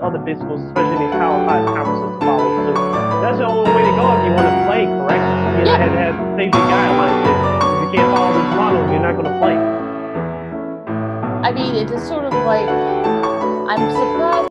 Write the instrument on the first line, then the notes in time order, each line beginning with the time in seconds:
upright piano
Already playing: A4 D5
0.03 B1 B2
0.40 C#2 C#3
0.76 D2 D3 B4 B5
0.96 A4 A5
1.12 F#3 A3 D4 F#4 F#5
1.31 G4 G5
1.49 A1 A2 A4 A5
1.67 C#5 C#6
1.85 F#3 A3 D4 B4 B5
2.21 D2 D3 A4 A5
2.39 B4 B5
2.56 F#3 A3 D4
2.76 C#5 C#6
2.93 A1 A2 D5 D6
3.11 B4 B5
3.30 F#3 A3 D4
3.48 A4 A5
3.65 F#1 F#2 A#4 A#5
3.84 B4 B5
4.01 F#3 A#3 E4 A#4 A#5
4.38 C#2 C#3 F#4 F#5
4.74 F#3 A#3 E4
5.09 F#1 F#2
5.45 F#3 A#3 E4
5.81 C#2 C#3
6.18 F#3 A#3 E4
6.53 B1 B2 C#5 C#6
6.71 B4 B5
6.89 F#3 B3 D4 G4 G5
7.08 A4 A5
7.24 F#1 F#2 B4 B5
7.43 D5 D6
7.61 F#3 B3 D4 C#5 C#6
7.97 B1 B2 B4 B5
8.16 C#5 C#6
8.34 F#3 B3 D4 B4 B5
8.51 F#4 F#5
8.70 F#1 F#2
8.88 G4 G5
9.06 F#3 B3 D4
9.25 F#4 F#5
9.42 A1 A2 E4 E5
9.79 A3 C#4 E4
10.15 E2 E3
10.51 A3 C#4 E4
10.87 A1 A2
11.23 B1 B2
11.59 C#2 C#3
11.95 E2 E3
12.31 D2 D3 B4 B5
12.50 A4 A5
12.68 A3 D4 F#4 F#5
12.87 G4 G5
13.04 A1 A2 A4 A5
13.23 C#5 C#6
13.41 A3 D4 F#4 B4 B5
13.77 D2 D3 A4 A5
13.95 B4 B5
14.14 A3 D4 F#4
14.32 C#5 C#6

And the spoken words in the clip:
other big schools, especially in these Power Five conferences, to follow suit. That's the only way to go if you want to play. Correct? You know, yeah. had to have safety guidelines. If if you can't follow this model, you're not going to play. I mean, it's sort of like I'm surprised,